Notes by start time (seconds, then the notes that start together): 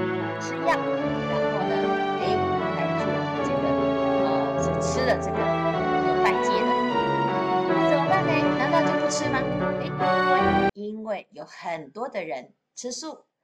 Already playing: A1 A2 E3 F#3 A3 E4 C#5 E5
0.20 E3 E4 A4
0.61 C#3 C#4 E4 A4 C#5
0.81 D3
1.00 D2 D3 A3 D4 D5
1.09 D4
1.20 A3
1.30 F#4
1.40 A3 D4 D5
1.51 A4
1.61 G3 G4 F#5 G5
1.71 D6
1.82 A3 D4 F#5
1.92 D5
2.01 F#4
2.11 A3
2.19 F#1 F#2 F#3 A3 D4 F#4 F#5
2.29 F#3
2.38 A3
2.48 F#4
2.58 E3 A3 D4 E4 D5 E5
2.69 A4
2.79 F#5
2.90 D6
2.98 D3 A3 D4 D5 F#5
3.10 D5
3.19 F#4
3.29 A3
3.37 E1 E2 C#3 E3 A3 C#4 G4 C#5
3.48 E4
3.58 A3
3.67 G4
3.78 G3 A3 A4
3.88 G4
3.98 G5
4.08 A5
4.18 G3 A3 G5
4.28 A4
4.37 G4
4.47 A3
4.56 E1 E2 E3
4.65 E4
4.75 A3
4.85 G4
4.95 G3 A3 A4
5.05 G4
5.15 G5
5.25 A5
5.35 E3 G3 A3 E4 G4 E5 G5
5.44 A4
5.54 G4
5.63 A3
5.72 D2 D3 F#3 A3 F#4 F#5
5.82 A3
5.92 D4
6.02 F#4
6.12 F#3 A3 A4
6.22 D5
6.32 B3 B4 F#5 B5
6.42 A5
6.52 F#3 A3 F#5
6.63 A4
6.72 F#4
6.82 D4
6.90 C#2 C#3 F#3 A#3 E4 A#4 A#5
6.99 C#4
7.09 E4
7.19 F#4
7.28 F#3 E4 F#4 C#5 F#5
7.38 E5
7.48 F#5
7.58 C#6
7.68 E3 F#3 E4 E5 F#5
7.78 C#5
7.87 F#4
7.97 E4
8.06 B1 B2 D3 F#3 D4 D5
8.16 F#3
8.34 F#4
8.44 F#3 D4 D5
8.54 F#4
8.63 F#5
8.73 D6
8.83 F#3 D4 F#5
8.93 D5
9.03 F#4
9.12 D4
9.21 B1 B2
9.31 F#3
9.40 D4
9.49 F#4
9.59 F#3 D4 D5
9.70 F#4
9.80 F#5
9.90 D6
9.99 F#3 D4 F#4 F#5
10.09 D5
10.28 D4
10.37 E1 E2 E3 G3 E4 G4 G5
10.46 E4
10.55 B3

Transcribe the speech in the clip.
吃药，然后呢，诶，来做这个啊，是吃了这个有犯戒的，那怎么办呢？难道就不吃吗？诶，不会，因为有很多的人吃素。